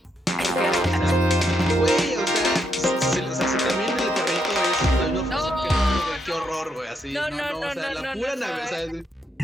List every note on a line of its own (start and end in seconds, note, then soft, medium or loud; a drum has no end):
0.27 0.54 F2 medium
0.27 2.54 D#4 medium
0.27 2.54 F4 medium
0.27 4.80 A#4 medium
0.27 kick loud
0.27 snare soft
0.27 closed hi-hat medium
0.27 riser medium
0.45 closed hi-hat medium
0.55 0.82 F2 medium
0.55 0.70 D#4 medium
0.55 0.69 F4 medium
0.55 0.69 G4 medium
0.55 0.70 A#4 medium
0.55 1.11 C5 loud
0.73 1.84 D#4 medium
0.73 1.84 F4 medium
0.73 1.84 G4 medium
0.73 1.84 C5 loud
0.73 closed hi-hat medium
0.84 0.99 F2 medium
0.84 kick medium
0.84 snare soft
1.02 1.85 F2 loud
1.12 1.24 C5 medium
1.30 1.37 C5 medium
1.30 closed hi-hat medium
1.41 kick loud
1.41 snare soft
1.41 closed hi-hat medium
1.47 snare soft
1.51 snare soft
1.59 snare soft
1.66 2.17 A#4 medium
1.66 snare medium
1.66 closed hi-hat soft
1.88 2.00 D#4 loud
1.88 2.00 F4 medium
1.88 2.00 G4 medium
1.88 2.00 A#4 loud
1.88 closed hi-hat medium
1.98 kick medium
1.98 snare medium
1.98 closed hi-hat medium
2.16 2.26 D#4 medium
2.16 2.26 F4 medium
2.16 2.26 G4 medium
2.16 2.26 A#4 medium
2.27 2.42 D#4 medium
2.27 2.42 F4 medium
2.27 2.42 G4 medium
2.27 2.42 A#4 loud
2.27 closed hi-hat medium
2.36 closed hi-hat medium
2.45 2.54 F2 medium
2.45 2.54 D#4 medium
2.45 2.54 F4 medium
2.45 2.54 G4 medium
2.45 2.55 A#4 loud
2.45 closed hi-hat medium
2.56 4.82 C4 medium
2.56 4.82 D#5 medium
2.56 kick loud
2.56 snare medium
2.56 closed hi-hat medium
2.73 closed hi-hat medium
2.84 2.99 C4 medium
2.84 2.99 D#4 medium
2.84 2.99 G4 medium
2.84 2.99 A#4 medium
2.84 2.96 C5 medium
2.84 snare medium
3.02 3.40 C2 medium
3.02 3.14 C4 medium
3.02 3.14 D#4 medium
3.02 3.14 G4 medium
3.02 3.14 A#4 medium
3.02 3.09 C5 medium
3.02 closed hi-hat medium
3.13 kick loud
3.13 snare medium
3.41 3.68 C2 loud
3.41 snare medium
3.59 closed hi-hat medium
3.70 4.14 G2 medium
3.70 3.96 C4 medium
3.70 3.96 D#4 medium
3.70 3.96 G4 medium
3.70 3.96 A#4 medium
3.70 kick loud
3.70 snare medium
3.70 closed hi-hat medium
3.88 snare medium
3.98 4.24 C4 medium
3.98 4.24 D#4 medium
3.98 4.24 G4 medium
3.98 4.24 C5 medium
3.98 snare loud
3.98 closed hi-hat soft
4.16 snare medium
4.16 closed hi-hat medium
4.27 4.46 C4 medium
4.27 4.45 D#4 medium
4.27 4.46 G4 medium
4.27 4.46 A#4 loud
4.27 kick loud
4.27 snare loud
4.27 closed hi-hat medium
4.36 snare medium
4.45 4.83 D#2 medium
4.45 snare medium
4.50 snare loud
4.56 4.83 C4 loud
4.56 4.83 D#4 medium
4.56 4.83 G4 medium
4.56 4.83 A#4 loud
4.56 snare loud
4.56 closed hi-hat medium
4.64 snare medium
4.64 closed hi-hat medium
4.73 snare medium
4.73 closed hi-hat medium
4.79 snare loud
4.84 5.03 C2 loud
4.84 5.03 C4 medium
4.84 5.03 D#4 medium
4.84 5.03 G4 medium
4.84 5.03 A#4 loud
4.84 kick loud
4.84 snare medium
4.84 impact medium
5.70 5.97 C2 loud
5.70 5.93 C4 medium
5.70 5.93 D#4 medium
5.70 5.93 G4 medium
5.70 5.93 A#4 loud
5.70 kick loud
5.70 crash medium